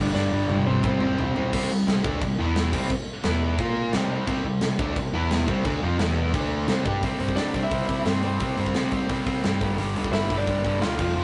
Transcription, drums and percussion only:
0.15 snare
0.49 high tom
0.83 kick, mid tom
1.00 mid tom
1.18 floor tom
1.36 floor tom
1.53 kick, crash
1.88 snare, crash
2.04 kick
2.21 kick, crash
2.56 snare, crash
2.73 kick, crash
2.90 kick, crash
3.24 snare, crash
3.58 kick, crash
3.93 snare, crash
4.27 kick, crash
4.61 snare, crash
4.79 kick
4.96 kick, crash
5.31 snare, crash
5.48 kick
5.65 kick, crash
5.99 snare, crash
6.34 kick, crash
6.68 snare, crash
6.86 kick
7.03 kick, open hi-hat
7.20 open hi-hat
7.28 kick
7.37 snare, open hi-hat
7.54 kick, open hi-hat
7.71 kick, open hi-hat
7.89 kick, open hi-hat
8.06 snare, open hi-hat
8.23 open hi-hat
8.40 kick, open hi-hat
8.57 open hi-hat
8.66 kick
8.74 snare, open hi-hat
8.91 kick, open hi-hat
9.09 kick, open hi-hat
9.26 kick, open hi-hat
9.44 snare, open hi-hat
9.61 kick, open hi-hat
9.78 open hi-hat
9.96 open hi-hat
10.04 kick
10.13 snare, open hi-hat
10.30 kick, open hi-hat
10.47 kick, open hi-hat
10.65 kick, open hi-hat
10.82 snare, open hi-hat
10.99 kick, crash

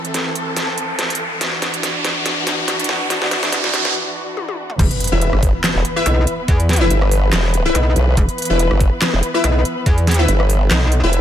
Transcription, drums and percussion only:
0.05 closed hi-hat
0.14 snare, closed hi-hat
0.35 closed hi-hat
0.57 snare, closed hi-hat
0.78 closed hi-hat
0.99 snare, closed hi-hat
1.10 closed hi-hat
1.15 closed hi-hat
1.41 snare, closed hi-hat
1.62 snare, closed hi-hat
1.74 closed hi-hat
1.83 snare, closed hi-hat
2.05 snare, closed hi-hat
2.26 snare, closed hi-hat
2.47 snare, closed hi-hat
2.68 snare, closed hi-hat
2.79 closed hi-hat
2.84 closed hi-hat
2.89 snare
3.10 snare, closed hi-hat
3.22 snare
3.31 snare, closed hi-hat
3.43 snare, closed hi-hat
3.52 snare, closed hi-hat
3.64 snare
3.74 snare, closed hi-hat
3.85 snare
4.37 high tom
4.49 high tom
4.70 mid tom
4.79 kick, closed hi-hat, crash
4.91 closed hi-hat
5.00 closed hi-hat
5.04 closed hi-hat
5.07 closed hi-hat
5.22 closed hi-hat
5.33 cross-stick
5.43 kick, open hi-hat
5.64 snare, clap, closed hi-hat
5.85 closed hi-hat
5.96 cross-stick
6.06 closed hi-hat
6.27 closed hi-hat
6.48 kick, closed hi-hat
6.60 closed hi-hat
6.69 snare, closed hi-hat
6.73 closed hi-hat
6.76 closed hi-hat
6.90 closed hi-hat
7.02 cross-stick
7.12 open hi-hat
7.33 snare, clap, closed hi-hat
7.54 closed hi-hat
7.75 closed hi-hat
7.96 closed hi-hat
8.17 kick, closed hi-hat
8.29 closed hi-hat
8.38 closed hi-hat
8.42 closed hi-hat
8.45 closed hi-hat
8.59 closed hi-hat
8.71 cross-stick
8.80 kick, open hi-hat
9.02 snare, clap, closed hi-hat
9.23 closed hi-hat
9.34 cross-stick
9.44 closed hi-hat
9.65 closed hi-hat
9.86 kick, closed hi-hat
9.98 closed hi-hat
10.07 snare, closed hi-hat
10.11 closed hi-hat
10.14 closed hi-hat
10.28 closed hi-hat
10.40 cross-stick
10.50 open hi-hat
10.71 snare, clap, closed hi-hat
10.92 closed hi-hat
11.13 closed hi-hat

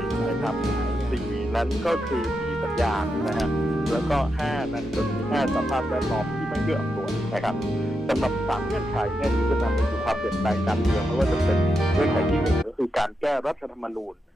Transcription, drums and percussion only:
0.10 kick, ride
0.46 ride
0.63 kick, snare, hi-hat pedal, ride
1.00 ride
1.17 kick, ride
1.71 kick, snare, hi-hat pedal, ride
2.06 ride
2.24 kick, ride
2.78 kick, snare, hi-hat pedal, ride
3.32 kick, ride
3.86 kick, snare, hi-hat pedal, ride
4.39 kick, ride
4.58 snare
4.75 snare
4.93 kick, snare, hi-hat pedal, ride
5.47 kick, ride
6.01 kick, snare, hi-hat pedal, ride
6.54 kick, ride
7.08 kick, snare, hi-hat pedal, ride
7.62 kick, ride
8.15 kick, snare, hi-hat pedal, ride
8.52 ride
8.70 kick, ride
9.23 kick, snare, hi-hat pedal, ride
9.60 ride
9.77 kick, ride
10.31 hi-hat pedal, high tom
10.49 snare
10.67 snare
10.85 kick, crash
11.21 kick, crash
11.39 hi-hat pedal
11.76 ride
11.93 kick, snare
12.29 kick
12.46 kick, hi-hat pedal, ride

